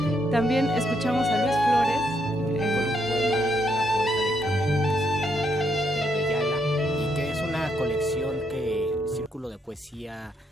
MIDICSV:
0, 0, Header, 1, 3, 480
1, 0, Start_track
1, 0, Tempo, 734394
1, 33, Time_signature, 3, 2, 24, 8
1, 2913, Tempo, 779221
1, 3873, Tempo, 823045
1, 5765, End_track
2, 0, Start_track
2, 0, Title_t, "Violin"
2, 0, Program_c, 0, 40
2, 264, Note_on_c, 0, 78, 63
2, 506, Note_on_c, 0, 76, 58
2, 515, Note_off_c, 0, 78, 0
2, 730, Note_off_c, 0, 76, 0
2, 734, Note_on_c, 0, 78, 67
2, 969, Note_off_c, 0, 78, 0
2, 973, Note_on_c, 0, 80, 72
2, 1208, Note_on_c, 0, 81, 65
2, 1218, Note_off_c, 0, 80, 0
2, 1456, Note_off_c, 0, 81, 0
2, 1697, Note_on_c, 0, 79, 63
2, 1926, Note_on_c, 0, 77, 65
2, 1936, Note_off_c, 0, 79, 0
2, 2175, Note_on_c, 0, 79, 69
2, 2185, Note_off_c, 0, 77, 0
2, 2406, Note_on_c, 0, 81, 78
2, 2416, Note_off_c, 0, 79, 0
2, 2657, Note_on_c, 0, 83, 69
2, 2667, Note_off_c, 0, 81, 0
2, 2902, Note_off_c, 0, 83, 0
2, 2906, Note_on_c, 0, 79, 61
2, 3149, Note_on_c, 0, 81, 65
2, 3158, Note_off_c, 0, 79, 0
2, 3391, Note_on_c, 0, 77, 60
2, 3400, Note_off_c, 0, 81, 0
2, 3515, Note_on_c, 0, 79, 56
2, 3524, Note_off_c, 0, 77, 0
2, 3620, Note_on_c, 0, 77, 61
2, 3629, Note_off_c, 0, 79, 0
2, 3871, Note_on_c, 0, 76, 58
2, 3880, Note_off_c, 0, 77, 0
2, 4102, Note_on_c, 0, 74, 50
2, 4111, Note_off_c, 0, 76, 0
2, 4341, Note_off_c, 0, 74, 0
2, 4345, Note_on_c, 0, 76, 54
2, 5300, Note_off_c, 0, 76, 0
2, 5765, End_track
3, 0, Start_track
3, 0, Title_t, "Harp"
3, 0, Program_c, 1, 46
3, 34, Note_on_c, 1, 45, 57
3, 148, Note_on_c, 1, 52, 36
3, 270, Note_on_c, 1, 59, 43
3, 389, Note_on_c, 1, 61, 42
3, 515, Note_on_c, 1, 68, 43
3, 631, Note_on_c, 1, 73, 44
3, 750, Note_on_c, 1, 71, 46
3, 859, Note_off_c, 1, 73, 0
3, 866, Note_on_c, 1, 73, 48
3, 976, Note_off_c, 1, 68, 0
3, 983, Note_on_c, 1, 68, 48
3, 1093, Note_off_c, 1, 61, 0
3, 1101, Note_on_c, 1, 61, 43
3, 1213, Note_off_c, 1, 59, 0
3, 1221, Note_on_c, 1, 59, 44
3, 1337, Note_off_c, 1, 52, 0
3, 1345, Note_on_c, 1, 52, 42
3, 1458, Note_off_c, 1, 45, 0
3, 1466, Note_on_c, 1, 45, 57
3, 1481, Note_off_c, 1, 61, 0
3, 1482, Note_off_c, 1, 68, 0
3, 1482, Note_off_c, 1, 73, 0
3, 1483, Note_off_c, 1, 52, 0
3, 1582, Note_on_c, 1, 57, 35
3, 1697, Note_off_c, 1, 59, 0
3, 1705, Note_on_c, 1, 59, 40
3, 1825, Note_on_c, 1, 65, 42
3, 1943, Note_on_c, 1, 69, 42
3, 2055, Note_on_c, 1, 74, 43
3, 2172, Note_off_c, 1, 71, 0
3, 2180, Note_on_c, 1, 71, 41
3, 2298, Note_on_c, 1, 77, 47
3, 2408, Note_off_c, 1, 74, 0
3, 2416, Note_on_c, 1, 74, 43
3, 2529, Note_off_c, 1, 69, 0
3, 2536, Note_on_c, 1, 69, 39
3, 2654, Note_off_c, 1, 65, 0
3, 2662, Note_on_c, 1, 65, 41
3, 2777, Note_off_c, 1, 59, 0
3, 2784, Note_on_c, 1, 59, 39
3, 2914, Note_on_c, 1, 43, 53
3, 2936, Note_off_c, 1, 45, 0
3, 3034, Note_on_c, 1, 50, 34
3, 3145, Note_off_c, 1, 59, 0
3, 3152, Note_on_c, 1, 59, 37
3, 3255, Note_off_c, 1, 65, 0
3, 3262, Note_on_c, 1, 65, 37
3, 3376, Note_off_c, 1, 69, 0
3, 3383, Note_on_c, 1, 69, 40
3, 3497, Note_off_c, 1, 74, 0
3, 3505, Note_on_c, 1, 74, 38
3, 3620, Note_off_c, 1, 71, 0
3, 3627, Note_on_c, 1, 71, 40
3, 3741, Note_off_c, 1, 74, 0
3, 3748, Note_on_c, 1, 74, 40
3, 3868, Note_off_c, 1, 69, 0
3, 3876, Note_on_c, 1, 69, 37
3, 3983, Note_off_c, 1, 65, 0
3, 3990, Note_on_c, 1, 65, 35
3, 4051, Note_off_c, 1, 57, 0
3, 4099, Note_off_c, 1, 59, 0
3, 4106, Note_on_c, 1, 59, 33
3, 4223, Note_off_c, 1, 50, 0
3, 4230, Note_on_c, 1, 50, 35
3, 4349, Note_on_c, 1, 40, 47
3, 4368, Note_off_c, 1, 43, 0
3, 4368, Note_off_c, 1, 65, 0
3, 4368, Note_off_c, 1, 77, 0
3, 4370, Note_off_c, 1, 50, 0
3, 4471, Note_on_c, 1, 47, 27
3, 4586, Note_off_c, 1, 59, 0
3, 4593, Note_on_c, 1, 59, 32
3, 4711, Note_on_c, 1, 66, 32
3, 4832, Note_off_c, 1, 69, 0
3, 4839, Note_on_c, 1, 69, 36
3, 4958, Note_off_c, 1, 74, 0
3, 4965, Note_on_c, 1, 74, 32
3, 5074, Note_off_c, 1, 71, 0
3, 5081, Note_on_c, 1, 71, 33
3, 5195, Note_off_c, 1, 74, 0
3, 5202, Note_on_c, 1, 74, 35
3, 5315, Note_off_c, 1, 69, 0
3, 5322, Note_on_c, 1, 69, 34
3, 5432, Note_off_c, 1, 66, 0
3, 5439, Note_on_c, 1, 66, 32
3, 5552, Note_off_c, 1, 59, 0
3, 5559, Note_on_c, 1, 59, 34
3, 5674, Note_off_c, 1, 47, 0
3, 5681, Note_on_c, 1, 47, 35
3, 5765, Note_off_c, 1, 40, 0
3, 5765, Note_off_c, 1, 47, 0
3, 5765, Note_off_c, 1, 59, 0
3, 5765, Note_off_c, 1, 66, 0
3, 5765, Note_off_c, 1, 69, 0
3, 5765, Note_off_c, 1, 71, 0
3, 5765, Note_off_c, 1, 74, 0
3, 5765, End_track
0, 0, End_of_file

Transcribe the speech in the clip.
También escuchamos a Luis Flores. Un- eh, con un poema de una poeta de Camerún que se llama Caliste Bellala y que es una colección que Círculo de Poesía